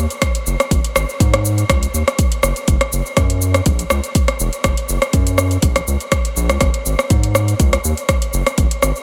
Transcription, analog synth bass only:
0, 0, Header, 1, 2, 480
1, 0, Start_track
1, 0, Tempo, 491803
1, 692, Time_signature, 4, 2, 24, 8
1, 8805, End_track
2, 0, Start_track
2, 0, Title_t, "Analog synth bass"
2, 0, Program_c, 0, 38
2, 457, Note_on_c, 0, 30, 99
2, 546, Note_off_c, 0, 30, 0
2, 696, Note_on_c, 0, 32, 106
2, 786, Note_off_c, 0, 32, 0
2, 934, Note_on_c, 0, 32, 90
2, 1025, Note_off_c, 0, 32, 0
2, 1174, Note_on_c, 0, 44, 99
2, 1602, Note_off_c, 0, 44, 0
2, 1655, Note_on_c, 0, 37, 92
2, 1829, Note_off_c, 0, 37, 0
2, 1892, Note_on_c, 0, 39, 83
2, 1984, Note_off_c, 0, 39, 0
2, 2372, Note_on_c, 0, 30, 100
2, 2464, Note_off_c, 0, 30, 0
2, 2615, Note_on_c, 0, 30, 106
2, 2705, Note_off_c, 0, 30, 0
2, 2856, Note_on_c, 0, 30, 91
2, 2946, Note_off_c, 0, 30, 0
2, 3095, Note_on_c, 0, 42, 100
2, 3522, Note_off_c, 0, 42, 0
2, 3573, Note_on_c, 0, 34, 93
2, 3748, Note_off_c, 0, 34, 0
2, 3817, Note_on_c, 0, 37, 84
2, 3906, Note_off_c, 0, 37, 0
2, 4297, Note_on_c, 0, 28, 103
2, 4386, Note_off_c, 0, 28, 0
2, 4532, Note_on_c, 0, 30, 106
2, 4624, Note_off_c, 0, 30, 0
2, 4776, Note_on_c, 0, 30, 89
2, 4866, Note_off_c, 0, 30, 0
2, 5013, Note_on_c, 0, 42, 103
2, 5441, Note_off_c, 0, 42, 0
2, 5491, Note_on_c, 0, 34, 93
2, 5667, Note_off_c, 0, 34, 0
2, 5735, Note_on_c, 0, 37, 85
2, 5825, Note_off_c, 0, 37, 0
2, 6214, Note_on_c, 0, 34, 103
2, 6344, Note_on_c, 0, 37, 89
2, 6358, Note_off_c, 0, 34, 0
2, 6421, Note_off_c, 0, 37, 0
2, 6453, Note_on_c, 0, 32, 106
2, 6544, Note_off_c, 0, 32, 0
2, 6695, Note_on_c, 0, 32, 93
2, 6785, Note_off_c, 0, 32, 0
2, 6933, Note_on_c, 0, 44, 97
2, 7361, Note_off_c, 0, 44, 0
2, 7416, Note_on_c, 0, 37, 93
2, 7590, Note_off_c, 0, 37, 0
2, 7659, Note_on_c, 0, 39, 83
2, 7747, Note_off_c, 0, 39, 0
2, 8138, Note_on_c, 0, 30, 99
2, 8226, Note_off_c, 0, 30, 0
2, 8374, Note_on_c, 0, 32, 105
2, 8465, Note_off_c, 0, 32, 0
2, 8619, Note_on_c, 0, 32, 89
2, 8707, Note_off_c, 0, 32, 0
2, 8805, End_track
0, 0, End_of_file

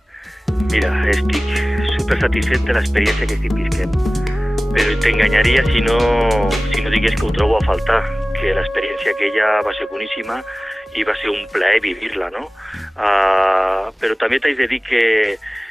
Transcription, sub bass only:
0, 0, Header, 1, 2, 480
1, 0, Start_track
1, 0, Tempo, 431655
1, 536, Time_signature, 4, 2, 24, 8
1, 14377, End_track
2, 0, Start_track
2, 0, Title_t, "Sub bass"
2, 0, Program_c, 0, 38
2, 536, Note_on_c, 0, 37, 103
2, 1959, Note_off_c, 0, 37, 0
2, 1975, Note_on_c, 0, 37, 101
2, 2678, Note_off_c, 0, 37, 0
2, 2695, Note_on_c, 0, 37, 96
2, 3398, Note_off_c, 0, 37, 0
2, 3413, Note_on_c, 0, 32, 102
2, 4357, Note_off_c, 0, 32, 0
2, 4374, Note_on_c, 0, 30, 103
2, 5798, Note_off_c, 0, 30, 0
2, 5815, Note_on_c, 0, 30, 103
2, 6518, Note_off_c, 0, 30, 0
2, 6537, Note_on_c, 0, 30, 97
2, 7239, Note_off_c, 0, 30, 0
2, 7258, Note_on_c, 0, 30, 104
2, 8200, Note_off_c, 0, 30, 0
2, 8215, Note_on_c, 0, 25, 98
2, 8359, Note_off_c, 0, 25, 0
2, 8456, Note_on_c, 0, 25, 96
2, 9611, Note_off_c, 0, 25, 0
2, 14377, End_track
0, 0, End_of_file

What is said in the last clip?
Mira, estic super satisfet de l'experiència que estic visquent, però t'enganyaria si no, si no digués que ho trobo a faltar, que l'experiència aquella va ser boníssima i va ser un plaer vivir-la, no? Uh, però també t'haig de dir que,